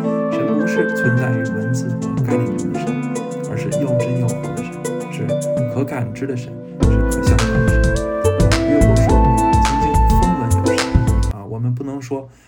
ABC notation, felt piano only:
X:1
M:4/4
L:1/16
Q:"Swing 16ths" 1/4=106
K:Am
V:1 name="Felt piano"
[CEAc]16 | [B,DFB]16- | [B,DFB]8 z8 | [CEA]8- [CEA]3 [CEAB]4- [CEAB] |
[CEAB]8- [CEAB]3 [CEAB]4- [CEAB] |]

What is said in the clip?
神不是存在于文字和概念中的神，而是又真又活的神。是可感知的神，是可相交的神，啊，约伯说曾经风闻有神，啊，我们不能说